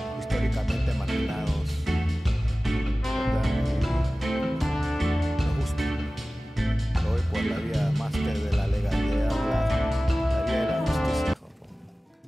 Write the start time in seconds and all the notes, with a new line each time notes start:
Already playing: A3
0.30 A1 A3 C4 E4 A4, closed hi-hat, low conga
0.52 closed hi-hat
0.68 C2, kick, cross-stick, closed hi-hat, high conga
0.91 closed hi-hat
1.08 A3 C4 E4 A4, cross-stick, closed hi-hat
1.30 high conga
1.47 D2, closed hi-hat, low conga
1.69 closed hi-hat
1.86 E2 A3 D4 F#4 A4, closed hi-hat
2.09 closed hi-hat
2.25 A1, kick, cross-stick, closed hi-hat
2.48 closed hi-hat
2.64 G#1 A3 D4 F#4 A4, closed hi-hat, low conga
3.03 C3 C4, closed hi-hat, low conga
3.27 A1
3.42 C2 D3 A3 C4 D4 E4 A4, closed hi-hat, low conga
3.65 closed hi-hat
3.81 E3 E4, kick, cross-stick, closed hi-hat, high conga
4.04 closed hi-hat
4.21 C3 A3 C4 E4 A4, closed hi-hat
4.44 high conga
4.60 D2 D3 D4, closed hi-hat, low conga
4.83 closed hi-hat
4.99 E2 A3 D4 F#4 A4, closed hi-hat
5.22 muted clean electric guitar stroke, closed hi-hat
5.39 D2, kick, cross-stick, closed hi-hat
5.61 closed hi-hat
5.78 A3 D4 F#4 A4, closed hi-hat, low conga
6.17 closed hi-hat, low conga
6.56 A1 A3 C4 E4 A4, closed hi-hat, low conga
6.79 closed hi-hat
6.95 E2, kick, cross-stick, closed hi-hat, high conga
7.18 closed hi-hat
7.34 A3 C4 E4 A4, cross-stick, closed hi-hat
7.56 high conga
7.73 D3, closed hi-hat, low conga
7.95 closed hi-hat
8.13 D2 A3 D4 F#4 A4, closed hi-hat
8.35 closed hi-hat
8.52 A1, kick, cross-stick, closed hi-hat
8.74 closed hi-hat
8.91 G#1 A3 D4 F#4 A4, closed hi-hat, low conga
9.30 C3 C4 E4, closed hi-hat, low conga
9.53 A1
9.69 C2 D3 A3 C4 D4 E4 A4, closed hi-hat, low conga
9.91 closed hi-hat
10.08 E3 E4, kick, cross-stick, closed hi-hat, high conga
10.30 closed hi-hat
10.47 C3 A3 C4 E4 A4, closed hi-hat
10.69 high conga
10.86 D2 D3 C4 D4, closed hi-hat, low conga
11.08 closed hi-hat
11.25 E2 A3 D4 F#4 A4, closed hi-hat